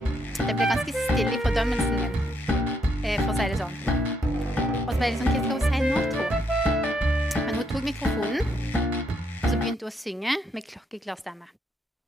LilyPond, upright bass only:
\new Staff \with { instrumentName = "Upright bass" } { \clef bass \time 4/4 \key g \dorian \tempo 4 = 172 g,,4 bes,,4 d,4 bes,,8 r8 | g,,4 bes,,4 d,4 bes,,8 r8 | g,,4 bes,,4 d,4 bes,,8 r8 | g,,4 bes,,4 d,4 bes,,8 r8 |
d,4 e,4 a,,4 e,8 r8 | d,4 e,4 a,,4 e,8 r8 | bes,,4 d,4 f,4 d,8 r8 | }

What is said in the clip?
Det ble ganske stille i fordømmelsen min, eh, for å si det sånn. Og så ble jeg litt sånn Hva skal hun si nå, tro? Men hun tok mikrofonen, og så begynte hun å synge med klokkeklar stemme.